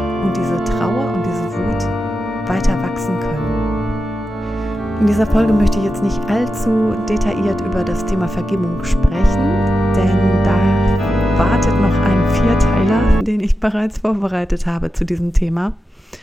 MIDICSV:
0, 0, Header, 1, 2, 480
1, 0, Start_track
1, 0, Key_signature, -1, "minor"
1, 0, Tempo, 925926
1, 779, Time_signature, 4, 2, 24, 8
1, 2223, Tempo, 967742
1, 4623, Tempo, 933126
1, 6723, End_track
2, 0, Start_track
2, 0, Title_t, "Pipe organ"
2, 0, Program_c, 0, 19
2, 0, Note_on_c, 0, 57, 56
2, 0, Note_on_c, 0, 65, 51
2, 0, Note_on_c, 0, 74, 113
2, 60, Note_on_c, 0, 48, 73
2, 265, Note_off_c, 0, 48, 0
2, 289, Note_off_c, 0, 74, 0
2, 306, Note_on_c, 0, 69, 110
2, 308, Note_on_c, 0, 46, 79
2, 508, Note_off_c, 0, 46, 0
2, 547, Note_on_c, 0, 45, 79
2, 747, Note_off_c, 0, 45, 0
2, 758, Note_off_c, 0, 57, 0
2, 758, Note_off_c, 0, 65, 0
2, 767, Note_off_c, 0, 69, 0
2, 781, Note_on_c, 0, 58, 48
2, 781, Note_on_c, 0, 62, 51
2, 782, Note_on_c, 0, 43, 72
2, 783, Note_on_c, 0, 31, 75
2, 784, Note_on_c, 0, 70, 97
2, 984, Note_off_c, 0, 43, 0
2, 985, Note_off_c, 0, 31, 0
2, 1022, Note_on_c, 0, 45, 80
2, 1224, Note_off_c, 0, 45, 0
2, 1246, Note_off_c, 0, 70, 0
2, 1261, Note_on_c, 0, 48, 73
2, 1261, Note_on_c, 0, 70, 94
2, 1462, Note_off_c, 0, 48, 0
2, 1498, Note_on_c, 0, 46, 69
2, 1700, Note_off_c, 0, 46, 0
2, 1714, Note_off_c, 0, 58, 0
2, 1714, Note_off_c, 0, 62, 0
2, 1721, Note_off_c, 0, 70, 0
2, 1735, Note_on_c, 0, 69, 104
2, 1736, Note_on_c, 0, 33, 73
2, 1737, Note_on_c, 0, 62, 55
2, 1738, Note_on_c, 0, 45, 72
2, 1738, Note_on_c, 0, 57, 55
2, 1940, Note_off_c, 0, 33, 0
2, 1941, Note_off_c, 0, 45, 0
2, 1969, Note_off_c, 0, 57, 0
2, 1980, Note_on_c, 0, 57, 67
2, 2187, Note_off_c, 0, 57, 0
2, 2208, Note_off_c, 0, 62, 0
2, 2223, Note_on_c, 0, 45, 66
2, 2224, Note_on_c, 0, 57, 45
2, 2225, Note_on_c, 0, 33, 68
2, 2225, Note_on_c, 0, 61, 48
2, 2426, Note_off_c, 0, 45, 0
2, 2427, Note_off_c, 0, 33, 0
2, 2441, Note_off_c, 0, 69, 0
2, 2461, Note_on_c, 0, 40, 59
2, 2464, Note_on_c, 0, 67, 80
2, 2666, Note_off_c, 0, 40, 0
2, 2668, Note_off_c, 0, 67, 0
2, 2689, Note_off_c, 0, 57, 0
2, 2690, Note_off_c, 0, 61, 0
2, 2699, Note_on_c, 0, 50, 57
2, 2699, Note_on_c, 0, 57, 39
2, 2700, Note_on_c, 0, 65, 68
2, 2701, Note_on_c, 0, 62, 37
2, 2702, Note_on_c, 0, 38, 51
2, 2907, Note_off_c, 0, 50, 0
2, 2909, Note_off_c, 0, 38, 0
2, 2944, Note_on_c, 0, 48, 48
2, 3151, Note_off_c, 0, 48, 0
2, 3188, Note_on_c, 0, 46, 52
2, 3393, Note_off_c, 0, 46, 0
2, 3431, Note_on_c, 0, 45, 50
2, 3633, Note_off_c, 0, 45, 0
2, 3665, Note_on_c, 0, 41, 57
2, 3868, Note_off_c, 0, 41, 0
2, 3908, Note_on_c, 0, 45, 55
2, 4109, Note_off_c, 0, 45, 0
2, 4122, Note_off_c, 0, 65, 0
2, 4148, Note_on_c, 0, 46, 55
2, 4349, Note_off_c, 0, 46, 0
2, 4385, Note_on_c, 0, 48, 51
2, 4585, Note_off_c, 0, 48, 0
2, 4598, Note_off_c, 0, 57, 0
2, 4599, Note_off_c, 0, 62, 0
2, 4621, Note_on_c, 0, 58, 49
2, 4622, Note_on_c, 0, 43, 64
2, 4623, Note_on_c, 0, 31, 59
2, 4623, Note_on_c, 0, 55, 51
2, 4624, Note_on_c, 0, 67, 60
2, 4624, Note_on_c, 0, 70, 88
2, 4625, Note_on_c, 0, 62, 68
2, 5088, Note_off_c, 0, 62, 0
2, 5088, Note_off_c, 0, 67, 0
2, 5088, Note_off_c, 0, 70, 0
2, 5101, Note_on_c, 0, 74, 94
2, 5102, Note_on_c, 0, 70, 72
2, 5104, Note_on_c, 0, 67, 66
2, 5556, Note_off_c, 0, 58, 0
2, 5557, Note_off_c, 0, 43, 0
2, 5558, Note_off_c, 0, 31, 0
2, 5558, Note_off_c, 0, 55, 0
2, 5563, Note_off_c, 0, 70, 0
2, 5563, Note_off_c, 0, 74, 0
2, 5564, Note_off_c, 0, 67, 0
2, 5577, Note_on_c, 0, 32, 66
2, 5577, Note_on_c, 0, 52, 61
2, 5578, Note_on_c, 0, 44, 70
2, 5578, Note_on_c, 0, 62, 59
2, 5578, Note_on_c, 0, 68, 85
2, 5578, Note_on_c, 0, 76, 103
2, 5579, Note_on_c, 0, 59, 56
2, 5579, Note_on_c, 0, 71, 80
2, 6044, Note_off_c, 0, 68, 0
2, 6044, Note_off_c, 0, 71, 0
2, 6044, Note_off_c, 0, 76, 0
2, 6054, Note_on_c, 0, 74, 100
2, 6058, Note_on_c, 0, 68, 74
2, 6058, Note_on_c, 0, 71, 82
2, 6518, Note_off_c, 0, 32, 0
2, 6518, Note_off_c, 0, 44, 0
2, 6518, Note_off_c, 0, 52, 0
2, 6518, Note_off_c, 0, 62, 0
2, 6519, Note_off_c, 0, 59, 0
2, 6522, Note_off_c, 0, 74, 0
2, 6524, Note_off_c, 0, 68, 0
2, 6524, Note_off_c, 0, 71, 0
2, 6540, Note_on_c, 0, 61, 51
2, 6540, Note_on_c, 0, 73, 89
2, 6541, Note_on_c, 0, 33, 57
2, 6541, Note_on_c, 0, 45, 62
2, 6541, Note_on_c, 0, 52, 47
2, 6541, Note_on_c, 0, 57, 53
2, 6541, Note_on_c, 0, 69, 67
2, 6542, Note_on_c, 0, 64, 66
2, 6723, Note_off_c, 0, 33, 0
2, 6723, Note_off_c, 0, 45, 0
2, 6723, Note_off_c, 0, 52, 0
2, 6723, Note_off_c, 0, 57, 0
2, 6723, Note_off_c, 0, 61, 0
2, 6723, Note_off_c, 0, 64, 0
2, 6723, Note_off_c, 0, 69, 0
2, 6723, Note_off_c, 0, 73, 0
2, 6723, End_track
0, 0, End_of_file